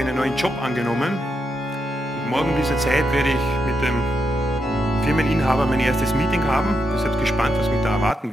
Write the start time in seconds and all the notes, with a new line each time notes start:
0.09 C#3 G#3 C#4 F4 G#4
1.19 A4
2.32 B1 B2 G#3 C#4 F4 B4
4.61 A1 A2 A3 C#4 F#4 E5
6.86 D5
7.42 C#5